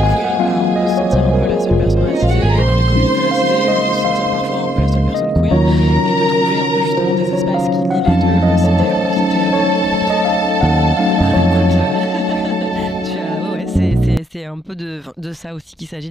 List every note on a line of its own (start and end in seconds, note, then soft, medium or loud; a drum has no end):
0.00 0.12 G#1 loud
0.00 2.55 F#3 medium
0.00 5.47 G#3 medium
0.00 2.55 C4 medium
0.00 1.81 G#4 loud
0.00 1.33 A#4 medium
0.00 0.97 C#5 medium
0.00 0.76 D#5 medium
0.00 0.40 F5 medium
0.00 0.24 F#5 loud
0.00 1.81 G#5 loud
0.00 0.25 G#5 medium
0.24 0.40 F#5 medium
0.39 2.54 F#3 medium
0.39 2.54 A#3 soft
0.39 2.55 C4 soft
0.39 1.69 F4 medium
0.39 0.77 F5 loud
0.76 0.98 D#5 medium
0.97 1.13 C#5 medium
1.12 1.41 C2 medium
1.12 1.22 C5 medium
1.33 1.49 A#4 medium
1.48 1.58 G#4 medium
1.48 muted fingered electric bass stroke soft
1.70 1.83 F1 medium
1.70 2.04 F4 medium
1.86 2.02 G#1 medium
1.95 2.06 C4 medium
1.95 2.06 C5 medium
2.06 2.14 C#4 medium
2.06 2.14 C#5 medium
2.14 2.22 D#4 medium
2.14 2.22 D#5 medium
2.21 2.39 A#1 medium
2.21 2.32 F4 medium
2.21 2.32 F5 medium
2.31 2.42 F#4 medium
2.31 2.42 F#5 medium
2.43 2.58 G#1 medium
2.43 2.51 G#4 medium
2.43 2.51 G#5 medium
2.51 2.59 A#4 medium
2.51 2.59 A#5 medium
2.58 3.04 A#1 medium
2.58 8.03 C#3 medium
2.58 5.48 A#3 medium
2.58 5.10 C5 loud
2.58 5.10 C6 loud
2.94 5.47 G#3 medium
2.94 5.47 C4 soft
2.94 5.47 C#4 soft
2.94 5.47 D#4 medium
3.31 3.69 F5 medium
3.68 4.06 D#5 medium
4.05 5.18 F5 medium
4.78 5.07 C#2 medium
5.14 5.52 D#5 medium
5.36 5.48 E2 medium
5.50 5.96 D#2 medium
5.50 8.04 D#3 medium
5.50 6.01 F#3 medium
5.50 8.04 F#3 medium
5.50 6.02 C#4 soft
5.50 10.95 C#4 medium
5.50 6.02 F4 medium
5.50 7.66 A#4 loud
5.50 5.68 C#5 medium
5.50 7.66 A#5 loud
5.89 6.05 A#4 medium
6.97 7.30 F#3 soft
6.97 7.30 C#4 soft
6.97 7.30 F4 soft
6.97 7.35 C5 medium
7.33 7.55 C#5 medium
7.54 7.92 F5 medium
7.90 8.07 F#5 medium
8.06 8.81 F2 loud
8.06 9.15 F#3 medium
8.06 9.15 A3 soft
8.06 14.17 A3 medium
8.06 9.15 C#4 medium
8.06 14.17 D#4 medium
8.06 9.15 D#4 medium
8.06 13.50 A4 loud
8.06 8.40 F5 medium
8.06 13.50 A5 loud
8.43 8.65 D#5 medium
8.64 8.80 C#5 medium
8.80 8.96 C5 medium
9.16 9.49 F#3 soft
9.16 9.49 A3 soft
9.16 9.49 C#4 soft
9.16 9.49 D#4 medium
9.53 10.12 C#5 medium
10.10 10.26 D#5 loud
10.25 10.63 F5 medium
10.61 10.91 D#2 loud
10.61 10.95 F#5 loud
10.97 13.86 F#3 medium
10.97 13.86 A3 medium
10.97 13.87 C#4 soft
10.97 13.87 D#4 medium
10.97 14.17 F#4 medium
10.97 11.20 F5 medium
11.18 11.32 F#2 medium
11.18 11.35 D#5 medium
11.34 11.81 F2 loud
11.34 11.54 C#5 medium
11.55 13.34 C#5 medium
13.75 13.87 F#2 medium
13.91 14.17 B1 medium